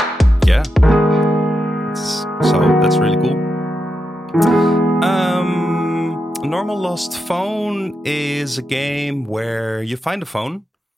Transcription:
Already playing: E3 G#3 B3 G#4
0.20 kick, closed hi-hat
0.42 kick, closed hi-hat
0.65 closed hi-hat
0.76 kick
0.83 D#3 G#3
0.88 B3 G#4
2.40 D#3 G#3 B3
2.44 F#4
2.60 D#3 F#3
2.66 B3 F#4
4.34 E3
4.40 G#3
4.45 B3
4.51 G#4

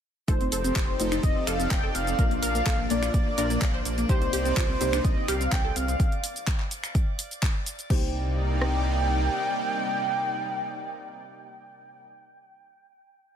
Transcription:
0.28 F1 F3 A3 C4 D#4 F4 G4 A4 C5 D5 D6, kick, closed hi-hat, shaker
0.41 C4, closed hi-hat
0.52 F1 A4 C5, open hi-hat, shaker
0.64 C4, closed hi-hat, shaker
0.76 F1 G4, kick, clap, closed hi-hat, shaker
0.88 C4
1.00 F1 A3 C4 D#4 F4 C5, open hi-hat, shaker
1.12 D#4, finger snap, closed hi-hat, shaker
1.23 F1 C4 D#5, kick, closed hi-hat, shaker
1.36 C4
1.47 F1 A4 F5, finger snap, open hi-hat, shaker
1.60 C4, closed hi-hat, shaker
1.71 F1 C4 G5, kick, clap, closed hi-hat, shaker
1.83 A4
1.95 F1 C4 F5, open hi-hat, shaker
2.07 C4, closed hi-hat, shaker
2.19 A#1 A#2 A#3 D4 F4 A#4 F5, kick, closed hi-hat, shaker
2.31 A#3, closed hi-hat
2.42 A#1 A#4 F5, open hi-hat, shaker
2.55 A#3, closed hi-hat, shaker
2.66 A#1 A4, kick, clap, closed hi-hat, shaker
2.79 A#3
2.90 A#1 A#2 A#3 D4 F4 D5, open hi-hat, shaker
3.02 F4, finger snap, closed hi-hat, shaker
3.14 A#1 A#3 D5, kick, closed hi-hat, shaker
3.26 A#3
3.38 A#1 A#2 A#3 D4 F4 A#4 D5, open hi-hat, shaker
3.50 A#3, closed hi-hat, shaker
3.62 A#1, kick, clap, closed hi-hat, shaker
3.74 C5
3.85 A#1 A#3, open hi-hat, shaker
3.98 A#3, closed hi-hat, shaker
4.09 C2 C3 G3 A#3 D#4 G4 C5 D5, kick, closed hi-hat, shaker
4.22 C4, closed hi-hat
4.33 C2 G4 C5, open hi-hat, shaker
4.45 C4, closed hi-hat, shaker
4.57 C2 F4, kick, clap, closed hi-hat, shaker
4.69 C4
4.81 C2 C3 A#3 C4 D#4 G4 C5, open hi-hat, shaker
4.93 D4, finger snap, closed hi-hat, shaker
5.04 C2 C4 D#5, kick, closed hi-hat, shaker
5.17 C4
5.28 C2 G4 F5, finger snap, open hi-hat, shaker
5.41 C4, closed hi-hat, shaker
5.52 C2 G5, kick, clap, closed hi-hat, shaker
5.64 A4
5.76 C2 C4 F5, open hi-hat, shaker
5.88 C4, closed hi-hat, shaker
6.00 kick, closed hi-hat, shaker
6.12 closed hi-hat
6.24 open hi-hat, shaker
6.36 closed hi-hat, shaker
6.47 kick, clap, closed hi-hat, shaker
6.60 clap
6.71 open hi-hat, shaker
6.84 finger snap, closed hi-hat, shaker
6.95 kick, closed hi-hat, shaker
7.19 open hi-hat, shaker
7.31 closed hi-hat, shaker
7.42 kick, clap, closed hi-hat, shaker
7.66 open hi-hat, shaker
7.79 closed hi-hat, shaker
7.90 C2 C3 G3 A#3 D#4 G4 C5 D5 G5, kick, crash
8.61 cross-stick

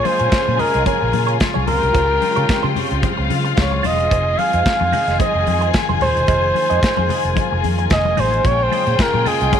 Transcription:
Already playing: C#3 G#3 A#3 F4 G#4 G#5
0.03 F4 G#4 C5 D#5, open hi-hat, muted conga, high conga
0.19 A#2 F4 G#4 C#5, closed hi-hat
0.32 kick, snare, closed hi-hat
0.46 A#2, muted clean electric guitar stroke, high conga
0.57 F4 G#4 A#4 D#5, open hi-hat, muted conga, low conga
0.72 C2 F4 G#4 D#5, closed hi-hat
0.84 F4 G#4 A#4 C#5, kick, closed hi-hat, high conga
1.00 A#1, muted clean electric guitar stroke
1.12 A#2, muted clean electric guitar stroke, open hi-hat, muted conga, high conga
1.27 F4 G#4 C#5, closed hi-hat
1.39 muted clean electric guitar stroke, kick, snare, closed hi-hat, muted conga
1.54 C2 F4 G#4 C#5, high conga
1.66 C#2 C#3 C4 F4 G4 G#4 A#4 C5 G5, open hi-hat, high conga, low conga
1.82 C2, muted clean electric guitar stroke, closed hi-hat
1.93 C#2 F4 G#4 C5, kick, closed hi-hat, muted conga
2.09 muted clean electric guitar stroke
2.21 muted clean electric guitar stroke, open hi-hat, high conga
2.36 C#3 F4 G#4 C#5, closed hi-hat
2.48 muted clean electric guitar stroke, muted fingered electric bass stroke, kick, snare, closed hi-hat, muted conga
2.63 C#3 F4 G#4 C5, high conga
2.75 F4 G#4 C#5, open hi-hat, low conga
2.91 C#2, closed hi-hat
3.02 F4 F5, muted clean electric guitar stroke, kick, closed hi-hat, high conga
3.17 C#2, muted clean electric guitar stroke
3.30 C#3, open hi-hat, muted conga, high conga
3.44 muted clean electric guitar stroke, closed hi-hat
3.57 C#2, muted clean electric guitar stroke, kick, snare, closed hi-hat
3.61 C#5
3.71 muted clean electric guitar stroke, high conga
3.83 E1 F4 G#4 C5 D#5, open hi-hat, high conga, low conga
3.99 F4 G#4 C5, closed hi-hat
4.10 F1 D#3 C4 D#4 G#4 C5 G#5, kick, closed hi-hat
4.38 D#4 G#4 D#5 F5, open hi-hat, high conga
4.53 F2 D#4 G#4 C5, closed hi-hat
4.66 kick, snare, closed hi-hat
4.81 F2, muted clean electric guitar stroke, high conga
4.92 D#4 G#4 D#5, open hi-hat, muted conga, low conga
5.07 F1 D#4 G#4 D#5, snare, closed hi-hat
5.19 D#4 G#4 C5 D#5, kick, closed hi-hat, muted conga, high conga
5.35 F1
5.47 F2, muted clean electric guitar stroke, open hi-hat, muted conga, high conga
5.61 D#4 G#4 C5, closed hi-hat
5.73 muted clean electric guitar stroke, kick, snare, closed hi-hat
5.89 F1 D#4 G#4 C5, high conga
6.00 D#1 D#4 G#4 C5, open hi-hat, high conga, low conga
6.16 E1, muted clean electric guitar stroke, closed hi-hat
6.27 F1 A#3 D#4 G#4 C5, kick, closed hi-hat, muted conga
6.43 muted clean electric guitar stroke
6.55 muted clean electric guitar stroke, open hi-hat, muted conga, high conga
6.70 F2 D#4 G#4 D#5, closed hi-hat
6.83 muted fingered electric bass stroke, kick, snare, closed hi-hat
6.97 F2 D#4 G#4 C5, high conga
7.09 D#4 G#4 D#5, open hi-hat, low conga
7.25 F1, closed hi-hat
7.36 muted clean electric guitar stroke, kick, closed hi-hat, muted conga, high conga
7.52 F1, muted clean electric guitar stroke
7.64 F2, open hi-hat, high conga
7.79 muted clean electric guitar stroke, closed hi-hat
7.89 F1 D#5, muted clean electric guitar stroke, kick, snare, closed hi-hat, muted conga
8.05 muted clean electric guitar stroke, high conga
8.17 A1 D#4 G#4 C5, open hi-hat, muted conga, high conga, low conga
8.32 D#4 G#4 C5, closed hi-hat
8.43 A#1 C#3 G#3 F4 G#4 C#5 G5, kick, closed hi-hat, muted conga
8.63 C5
8.71 F4 G#4 D#5, open hi-hat, high conga
8.87 A#2 F4 G#4 C#5, closed hi-hat
8.98 A#4, muted clean electric guitar stroke, muted fingered electric bass stroke, kick, snare, closed hi-hat, muted conga
9.13 A#2, muted clean electric guitar stroke, high conga
9.25 F4 G#4 D#5, open hi-hat, muted conga, low conga
9.41 C2 F4 G#4 D#5, closed hi-hat
9.52 F4 G#4 C#5, kick, closed hi-hat, muted conga, high conga

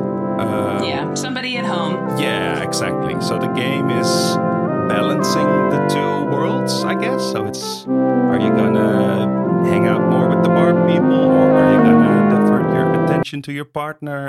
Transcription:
Already playing: G1 C3 G3 C4 E4
1.00 D3 G3 B3
1.53 C2 E3 G3 C4 C5
2.06 A4
2.58 E3 G3 C4 G4
2.85 D3
3.10 A1 C3 F3 C4 F4
3.62 C3 F3 C4 F4
4.67 G#1 C3 F#3 D#4 D#5
5.19 G1 C3 G3 E4 C5
5.71 D3 G3 F4 B4
6.24 C2 C3 G3 E4 B4
6.79 C3 G3 F4 C5
7.07 E4
7.34 G4
7.61 A4
7.86 C2 C3 C4 E4 G4
8.13 B3
8.39 A3 F4
8.66 E4
8.91 G3 C4
9.18 E4
9.44 A1 F3 F4
9.96 F3 D4
10.22 E4
10.48 F4
10.75 D4
11.01 G#1 D#3 C4 D#4 F#4
11.28 F4
11.52 D#4
11.79 A#3 F#4
12.05 G#3 F4
12.32 D#4
12.57 G1 C3 E3 E4 G4

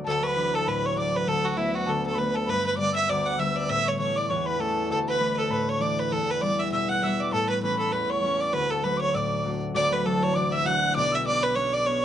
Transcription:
Already playing: F#3 A3 B3 D4
0.04 D2 A4 A5
0.23 B4 C#6
0.27 B5
0.36 E3 F#3 D4
0.54 A4 A5
0.66 A2 B4 B5
0.86 C#5 C#6
0.95 E3 F#3 D4 D5 D6
1.15 B4 B5
1.27 D2 A4 A5
1.45 F#4 F#5
1.54 D3 A3 E4 E5
1.59 B3
1.74 F#4 F#5
1.86 D2 A4 A5
2.04 A4 A5
2.12 D3 B5 C#6
2.17 A3 B3 B4
2.34 A4 A5
2.46 G2 B4 B5
2.63 B4 B5
2.76 D3 G3 B3 D5 D6
2.92 E5 E6
3.07 D2 D5 E6
3.11 D6
3.26 F#5
3.38 D3 G3 B3 E5 E6
3.56 D5
3.68 A2 E5 E6
3.85 C#5 C#6
3.97 E3 A3 C#4 C#5 C#6
4.16 D5 D6
4.28 E2 C#5 C#6
4.46 B4 B5
4.58 E3 A3 C#4 A4 A5
4.89 D2 A4 A5
5.08 B4 B5
5.20 E3 A3 D4
5.35 A4 B4
5.39 A5
5.50 A2 B4 B5
5.69 C#5 C#6
5.80 E3 A3 D4 D5 D6
5.99 B4 B5
6.11 E2 A4 A5
6.30 B4 B5
6.41 E3 G3 B3 D5 D6
6.59 E5
6.72 B2 E5 E6
6.89 F#5 F#6
7.00 E3 G3 B3 E5 F#5
7.04 E6
7.20 D5 D6
7.32 A2 A4 A5
7.49 B4 B5
7.62 E3 A3 C#4 B4 B5
7.79 A4
7.92 E2 B4 B5
8.10 C#5 C#6
8.23 E3 A3 C#4
8.40 D5 D6
8.53 D2 B4 B5
8.70 A4 A5
8.84 F#3 A3 D4 B4 B5
8.97 C#6 D6
9.01 C#5
9.14 A2 D5 D6 E6
9.44 F#3 A3 D4
9.75 D1 D2 D5 D6
9.92 B4 B5
10.04 E3 F#3 D4 A4 A5
10.23 C#5
10.34 E3 F#3 D4 D5 D6
10.52 E5 E6
10.65 E3 F#3 D4 F#5 F#6
10.95 B1 B2 D5 D6
11.12 E5 E6
11.26 B3 C#4 D4 D5 D6
11.42 B4 B5
11.55 B3 C#4 D4 C#5 C#6
11.72 D5 D6
11.86 B3 C#4 D4 C#5 C#6

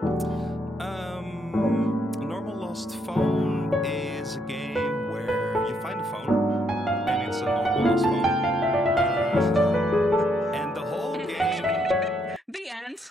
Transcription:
0.02 E2 B2 G3 A3 D4
0.06 F#4
1.54 A2 G3
1.61 A#3 C#4
3.15 D2 A2 E3 F#3 A3
3.19 C#4
3.72 C#5
4.75 B4
5.28 B4
5.55 A4
6.28 G#2 F#3 B3 D4
6.69 G#5
6.87 F5
7.07 F#5
7.28 A#4
7.46 D5
7.65 F#5
7.76 C#3 A3
7.82 B3 E4 F5
7.87 F4
8.04 A5
8.24 G5
8.44 F5
8.62 E5
8.73 D5
8.86 E5
8.97 F5
9.17 D5
9.33 F#2 E3 F#3 C#5
9.38 A3
9.56 D5
9.74 B4
9.93 G#4
10.12 A4
11.40 F#5
11.64 E5
11.90 C#5

